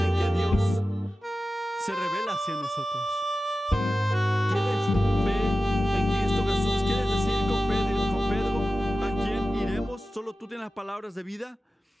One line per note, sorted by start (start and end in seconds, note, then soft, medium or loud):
0.00 0.50 F2 medium
0.00 0.50 A#3 medium
0.00 0.50 D4 medium
0.00 0.49 F4 medium
0.00 0.84 G4 medium
0.00 0.12 A4 medium
0.00 0.12 A#4 soft
0.00 0.13 G5 medium
0.00 0.49 A5 medium
0.21 0.45 A4 medium
0.21 0.45 A#4 soft
0.21 0.46 F5 medium
0.52 0.72 G2 medium
0.52 1.05 G2 medium
0.52 0.72 F3 medium
0.52 0.73 A#3 medium
0.52 1.06 A#3 medium
0.52 0.73 D4 medium
0.52 1.06 D4 medium
0.52 1.06 F4 medium
0.52 0.77 A4 medium
0.52 1.06 A4 medium
0.52 0.78 A#4 medium
0.52 0.78 F5 medium
1.24 1.93 A#4 medium
1.92 2.24 C5 medium
2.27 2.60 D5 medium
2.63 3.75 D5 medium
3.71 4.90 G#2 medium
3.71 3.96 G#2 soft
3.71 3.96 F#3 soft
3.71 3.96 C4 medium
3.71 4.93 C4 medium
3.71 3.95 D#4 medium
3.71 4.92 D#4 medium
3.71 4.01 A#4 soft
3.71 4.92 A#4 medium
3.71 4.01 C5 soft
3.71 4.15 C5 medium
3.71 4.01 F#5 medium
3.71 4.93 F#5 medium
4.10 4.52 F#4 medium
4.10 4.41 A#4 soft
4.10 4.41 C5 soft
4.10 4.42 F#5 soft
4.51 4.94 G4 medium
4.51 4.83 A#4 soft
4.51 4.83 C5 soft
4.51 4.83 G#5 soft
4.88 9.84 G2 medium
4.88 9.83 A4 soft
4.94 9.86 G1 medium
4.94 9.91 F3 medium
4.94 9.86 A#3 medium
4.94 9.87 D4 medium
4.94 9.86 F4 medium
4.94 9.86 G4 medium
4.94 9.85 A#4 soft
4.94 9.87 F5 medium
5.01 9.97 A#3 medium
5.08 10.03 D4 medium